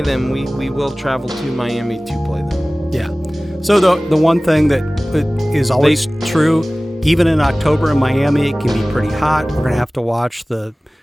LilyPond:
<<
  \new Staff \with { instrumentName = "Clean electric guitar" } { \time 6/8 \key aes \major \tempo 4. = 49 r2. | r4. r16 c''8 bes'16 g'16 f'16~ | f'16 r16 aes'16 c''16 bes'16 aes'4. r16 | r2. | }
  \new Staff \with { instrumentName = "Tine electric piano" } { \time 6/8 \key aes \major <aes d' f' bes'>4 r8 <aes d' f' bes'>4 r8 | <g ees' f' des''>4 r8 <g ees' f' bes'>4 r8 | <bes f' aes' c''>4 r8 <bes f' aes' bes' c''>4 r8 | <aes ees' g' bes' c''>4 r8 <aes ees' g' bes'>4 r8 | }
  \new Staff \with { instrumentName = "Tine electric piano" } { \clef bass \time 6/8 \key aes \major bes,4. r8 f''8 aes''8 | ees4. r4. | aes,4. r4. | aes,4. r4. | }
  \new Staff \with { instrumentName = "Tonewheel organ" } { \time 6/8 \key aes \major << { aes'4 r2 | r2. | r2. | bes'4. c''4. | } \\ { <d' f'>4. r4. | r2. | r2. | <ees' g'>4. <ees' g'>4. | } >> }
  \new Staff \with { instrumentName = "Tonewheel organ" } { \clef bass \time 6/8 \key aes \major <d aes c'>8 r2 r8 | <f g des'>4. <f g des'>8 r4 | <f bes c'>8 r2 r8 | <aes bes c'>2. | }
  \new Staff \with { instrumentName = "Fingered electric bass" } { \clef bass \time 6/8 \key aes \major bes,,2~ bes,,8 d,8 | ees,2~ ees,8 g,,8 | aes,,2~ aes,,8 g,,8 | aes,,4. g,,8 des,8 d,8 | }
  \new DrumStaff \with { instrumentName = "Drums" } \drummode { \time 6/8 <hh bd>8 hh8 hh8 <hh sn>8 hh8 hh8 | <hh bd>8 hh8 hh8 <hh sn>8 hh8 hh8 | <hh bd>8 hh8 hh8 <hh sn>8 hh8 <hh bd>8 | <cymc bd>8 hh8 hh8 <hh sn>8 hh8 <hh bd>8 | }
>>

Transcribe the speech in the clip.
them. We we will travel to Miami to play them. Yeah. So the the one thing that uh, is always true, even in October in Miami, it can be pretty hot. We're going to have to watch the